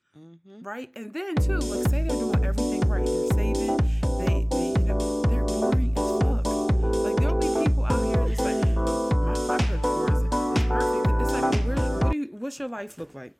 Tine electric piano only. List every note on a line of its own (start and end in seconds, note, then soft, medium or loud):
1.36 1.71 B3 medium
1.36 1.71 D4 medium
1.36 1.71 F#4 medium
1.36 1.72 A4 medium
1.36 1.72 B4 loud
1.74 1.81 B3 medium
1.74 1.81 D4 medium
1.74 1.81 F#4 medium
1.74 1.82 A4 medium
1.74 1.82 B4 loud
2.09 2.31 B3 medium
2.09 2.31 D4 medium
2.09 2.31 F#4 medium
2.09 2.31 A4 medium
2.09 2.31 B4 loud
2.33 2.42 B3 medium
2.33 2.42 D4 medium
2.33 2.42 F#4 medium
2.33 2.42 A4 medium
2.33 2.43 B4 loud
2.57 2.92 B3 medium
2.57 2.92 D4 medium
2.57 2.92 F#4 medium
2.57 2.93 A4 medium
2.57 2.93 B4 medium
2.95 3.28 B3 medium
2.95 3.28 D4 medium
2.95 3.28 F#4 medium
2.95 3.28 A4 medium
2.95 3.28 B4 medium
3.30 3.65 C4 medium
3.30 3.65 D4 medium
3.30 3.65 E4 medium
3.30 3.65 G4 medium
3.30 3.65 B4 loud
3.68 3.75 C4 medium
3.68 3.75 D4 medium
3.68 3.75 E4 medium
3.68 3.75 G4 medium
3.68 3.75 B4 loud
4.03 4.25 C4 medium
4.03 4.25 D4 medium
4.03 4.25 E4 medium
4.03 4.25 G4 medium
4.03 4.25 B4 loud
4.27 4.36 C4 medium
4.27 4.36 D4 medium
4.27 4.36 E4 medium
4.27 4.36 G4 medium
4.27 4.36 B4 loud
4.51 4.86 C4 medium
4.51 4.86 D4 medium
4.51 4.86 E4 medium
4.51 4.86 G4 medium
4.51 4.86 B4 loud
4.89 5.21 A3 medium
4.89 5.21 D4 medium
4.89 5.22 F#4 medium
4.89 5.22 G4 medium
4.89 5.22 B4 medium
5.24 5.59 A3 medium
5.24 5.59 D4 medium
5.24 5.59 F#4 medium
5.24 5.59 G4 medium
5.24 5.59 B4 loud
5.62 5.68 A3 medium
5.62 5.68 D4 medium
5.62 5.69 F#4 medium
5.62 5.69 G4 medium
5.62 5.69 B4 loud
5.96 6.18 A3 medium
5.96 6.18 D4 medium
5.96 6.18 F#4 medium
5.96 6.18 G4 medium
5.96 6.18 B4 loud
6.20 6.29 A3 medium
6.20 6.29 D4 medium
6.20 6.29 F#4 medium
6.20 6.30 G4 medium
6.20 6.30 B4 loud
6.45 6.79 A3 medium
6.45 6.80 D4 medium
6.45 6.80 F#4 medium
6.45 6.80 G4 medium
6.45 6.80 B4 loud
6.82 7.15 A3 medium
6.82 7.15 C4 medium
6.82 7.15 E4 medium
6.82 7.15 G4 medium
6.82 7.15 B4 medium
7.17 7.52 A3 medium
7.17 7.52 C4 medium
7.17 7.52 E4 medium
7.17 7.52 G4 medium
7.17 7.52 B4 loud
7.55 7.62 A3 medium
7.55 7.62 C4 medium
7.55 7.62 E4 medium
7.55 7.62 G4 medium
7.55 7.62 B4 loud
7.90 8.12 A3 medium
7.90 8.12 C4 medium
7.90 8.12 E4 medium
7.90 8.12 G4 medium
7.90 8.12 B4 loud
8.14 8.23 A3 medium
8.14 8.23 C4 medium
8.14 8.23 E4 medium
8.14 8.23 G4 medium
8.14 8.23 B4 loud
8.38 8.73 A3 medium
8.38 8.73 C4 medium
8.38 8.73 E4 medium
8.38 8.73 G4 medium
8.38 8.73 B4 medium
8.76 9.08 A3 medium
8.76 9.09 C4 medium
8.76 9.09 E4 medium
8.76 9.09 G4 medium
8.76 9.09 B4 medium
9.11 9.46 B3 medium
9.11 9.46 D4 medium
9.11 9.46 F#4 medium
9.11 9.46 A4 medium
9.11 9.46 B4 loud
9.49 9.55 B3 medium
9.49 9.56 D4 medium
9.49 9.56 F#4 medium
9.49 9.56 A4 medium
9.49 9.56 B4 loud
9.83 10.05 B3 medium
9.83 10.05 D4 medium
9.83 10.05 F#4 medium
9.83 10.06 A4 medium
9.83 10.06 B4 loud
10.07 10.16 B3 medium
10.07 10.16 D4 medium
10.07 10.16 F#4 medium
10.07 10.17 A4 medium
10.07 10.17 B4 loud
10.32 10.67 B3 medium
10.32 10.67 D4 medium
10.32 10.67 F#4 medium
10.32 10.67 A4 medium
10.32 10.67 B4 loud
10.70 11.02 B3 medium
10.70 11.02 D4 medium
10.70 11.02 F#4 medium
10.70 11.02 A4 medium
10.70 11.02 B4 medium
11.04 11.39 C4 medium
11.04 11.39 D4 medium
11.04 11.39 E4 medium
11.04 11.39 G4 medium
11.04 11.40 B4 loud
11.42 11.49 C4 medium
11.42 11.49 D4 medium
11.42 11.49 E4 medium
11.42 11.49 G4 medium
11.42 11.49 B4 loud
11.77 11.99 C4 medium
11.77 11.99 D4 medium
11.77 11.99 E4 medium
11.77 11.99 G4 medium
11.77 11.99 B4 loud
12.01 12.10 C4 medium
12.01 12.10 D4 medium
12.01 12.10 E4 medium
12.01 12.10 G4 medium
12.01 12.10 B4 loud